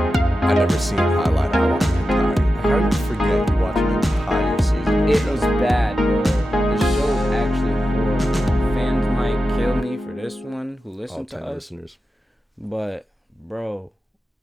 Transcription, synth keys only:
0.42 0.65 G#3 medium
0.42 0.65 C4 medium
0.42 0.65 F4 medium
0.42 0.65 G#4 medium
0.98 1.20 G#3 medium
0.98 1.20 C4 medium
0.98 1.20 F4 medium
0.98 1.20 G#4 medium
1.53 1.76 G#3 medium
1.53 1.76 C4 medium
1.53 1.76 F4 medium
1.53 1.76 A#4 medium
2.09 2.31 G#3 medium
2.09 2.31 C4 medium
2.09 2.31 F4 medium
2.09 2.31 G#4 medium
2.64 2.87 G#3 medium
2.64 2.87 A#3 medium
2.64 2.87 D#4 medium
2.64 2.87 G#4 medium
3.20 3.42 G#3 medium
3.20 3.42 A#3 medium
3.20 3.42 D#4 medium
3.20 3.42 G#4 medium
3.75 3.98 G#3 medium
3.75 3.98 A#3 medium
3.75 3.98 D#4 medium
3.75 3.98 F4 medium
4.31 4.53 G#3 medium
4.31 4.53 A#3 medium
4.31 4.53 D#4 medium
4.31 4.53 G#4 medium
4.87 5.09 G#3 medium
4.87 5.09 A#3 medium
4.87 5.09 D#4 medium
4.87 5.09 G#4 medium
5.42 5.65 G#3 medium
5.42 5.65 A#3 medium
5.42 5.65 D#4 medium
5.42 5.65 G#4 medium
5.98 6.20 G#3 medium
5.98 6.20 A#3 medium
5.98 6.20 D#4 medium
5.98 6.20 A#4 medium
6.53 6.76 G#3 medium
6.53 6.76 A#3 medium
6.53 6.76 D#4 medium
6.53 6.76 G#4 medium
6.79 10.48 G#3 medium
6.79 10.49 C4 medium
6.79 10.50 F4 medium
6.79 10.50 G#4 medium

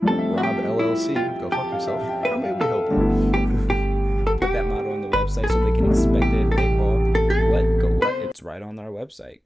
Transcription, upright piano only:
0.02 2.89 F3 medium
0.02 2.91 G3 medium
0.07 2.92 A3 medium
0.07 2.93 C4 medium
0.12 0.17 D4 medium
0.18 1.86 E5 medium
1.15 1.49 G5 medium
1.52 1.71 A5 medium
1.72 1.86 F5 medium
1.87 2.07 E5 medium
2.09 2.22 G5 medium
2.23 2.43 E5 medium
2.43 2.58 F5 medium
2.60 2.93 F5 medium
2.90 5.78 D3 medium
2.90 5.79 G3 medium
2.95 5.81 A3 medium
2.95 5.82 B3 medium
3.00 5.83 E4 medium
5.80 8.32 C3 medium
5.80 8.32 G3 medium
5.85 8.32 B2 medium
5.85 8.32 A3 medium
5.90 5.95 D4 medium
5.96 8.32 E4 medium

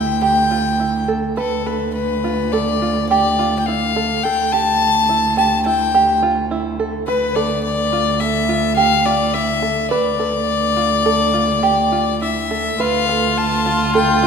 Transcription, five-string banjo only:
0.00 0.20 E4 medium
0.22 0.48 G4 medium
0.51 0.77 F4 medium
0.80 1.06 E4 medium
1.08 1.34 A4 medium
1.37 1.63 B4 medium
1.66 2.18 A4 medium
2.24 2.50 F4 medium
2.53 2.79 A4 medium
2.82 3.08 F4 medium
3.11 3.36 G4 medium
3.39 3.64 F4 medium
3.68 3.93 E4 medium
3.96 4.21 A4 medium
4.25 4.50 A4 medium
4.53 5.03 G4 medium
5.09 5.34 E4 medium
5.37 5.62 G4 medium
5.66 5.91 E4 medium
5.95 6.20 G4 medium
6.23 6.48 F4 medium
6.51 6.76 E4 medium
6.79 7.05 A4 medium
7.08 7.33 B4 medium
7.36 7.87 A4 medium
7.93 8.18 F4 medium
8.21 8.46 A4 medium
8.49 8.74 F4 medium
8.77 9.03 G4 medium
9.06 9.31 F4 medium
9.34 9.60 E4 medium
9.62 9.88 A4 medium
9.91 10.17 B4 medium
10.20 10.71 A4 medium
10.77 11.02 F4 medium
11.06 11.31 A4 medium
11.34 11.60 F4 medium
11.63 11.89 G4 medium
11.92 12.19 F4 medium
12.22 12.48 E4 medium
12.51 12.77 A4 medium
12.80 13.06 B4 medium
13.09 13.60 A4 medium
13.66 13.92 F4 medium
13.95 14.21 A4 medium

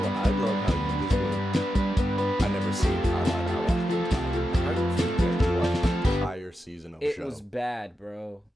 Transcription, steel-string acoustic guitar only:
0.02 0.23 G3 soft
0.02 0.23 B3 soft
0.02 0.24 D4 medium
0.02 0.24 B4 medium
0.23 0.45 G2 medium
0.23 0.46 D3 medium
0.23 0.46 G3 medium
0.23 0.46 B3 medium
0.23 0.45 D4 medium
0.23 0.44 B4 medium
0.45 0.65 G3 soft
0.45 0.67 B3 medium
0.45 0.67 D4 medium
0.45 0.67 B4 medium
0.66 0.88 G3 medium
0.66 0.89 B3 medium
0.66 0.88 D4 medium
0.66 0.87 B4 medium
0.88 1.11 G3 soft
0.88 1.11 B3 soft
0.88 1.11 D4 soft
0.88 1.10 B4 medium
1.11 1.32 G2 medium
1.11 1.32 D3 medium
1.11 1.33 G3 medium
1.11 1.32 B3 medium
1.11 1.32 D4 medium
1.11 1.30 B4 medium
1.31 1.52 G3 soft
1.31 1.54 B3 medium
1.31 1.54 D4 medium
1.31 1.53 B4 medium
1.53 1.75 G3 medium
1.53 1.76 B3 medium
1.53 1.76 D4 medium
1.53 1.74 B4 medium
1.76 1.97 G3 soft
1.76 1.97 B3 medium
1.76 1.97 D4 medium
1.76 1.97 B4 medium
1.97 2.18 G2 medium
1.97 2.18 D3 medium
1.97 2.19 G3 medium
1.97 2.19 B3 medium
1.97 2.19 D4 medium
1.97 2.17 B4 medium
2.18 2.39 G3 medium
2.18 2.40 B3 medium
2.18 2.40 D4 medium
2.18 2.40 B4 medium
2.40 2.61 G3 medium
2.40 2.61 B3 medium
2.40 2.59 D4 medium
2.40 2.58 B4 medium
2.60 2.82 G3 soft
2.60 2.83 B3 soft
2.60 2.82 D4 medium
2.60 2.82 B4 medium
2.82 3.04 F3 medium
2.82 3.04 C4 medium
2.82 3.03 F4 medium
2.82 3.02 A4 medium
3.03 3.24 C4 soft
3.03 3.25 F4 medium
3.03 3.25 A4 medium
3.24 3.46 F3 medium
3.24 3.47 C4 medium
3.24 3.47 F4 medium
3.24 3.45 A4 medium
3.46 3.66 C4 soft
3.46 3.67 F4 medium
3.46 3.68 A4 medium
3.67 3.89 F3 medium
3.67 3.89 C4 medium
3.67 3.88 F4 medium
3.67 3.86 A4 medium
3.87 4.09 C4 soft
3.87 4.10 F4 medium
3.87 4.10 A4 medium
4.09 4.32 F3 medium
4.09 4.32 C4 medium
4.09 4.32 F4 medium
4.09 4.30 A4 medium
4.31 4.52 C4 soft
4.31 4.53 F4 medium
4.31 4.53 A4 medium
4.53 4.75 F3 medium
4.53 4.75 C4 medium
4.53 4.74 F4 medium
4.53 4.72 A4 medium
4.73 4.96 C4 soft
4.73 4.97 F4 medium
4.73 4.96 A4 medium
4.96 5.18 F3 medium
4.96 5.18 C4 medium
4.96 5.18 F4 medium
4.96 5.16 A4 medium
5.17 5.38 C4 soft
5.17 5.39 F4 medium
5.17 5.39 A4 medium
5.39 5.61 F3 medium
5.39 5.61 C4 medium
5.39 5.61 F4 loud
5.39 5.59 A4 medium
5.60 5.82 C4 medium
5.60 5.83 F4 medium
5.60 5.82 A4 medium
5.82 6.04 F3 medium
5.82 6.05 C4 medium
5.82 6.05 F4 medium
5.82 6.06 A4 medium
6.04 6.22 G2 medium
6.04 6.22 D3 medium
6.04 6.22 G3 medium
6.04 6.22 B3 medium
6.04 6.22 D4 medium
6.04 6.23 B4 medium

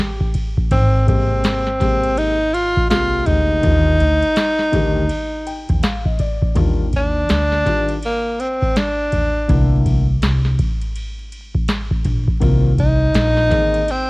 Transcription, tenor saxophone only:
0.00 0.35 G4 loud
0.71 1.05 C4 medium
1.08 2.19 C4 medium
2.18 2.55 D#4 loud
2.54 2.90 F4 loud
2.90 3.28 F4 loud
3.26 5.83 D#4 loud
6.97 8.00 D4 loud
8.06 8.42 A#3 medium
8.41 8.79 C4 medium
8.78 9.86 D4 medium
12.80 13.92 D#4 loud
13.91 14.10 C4 loud

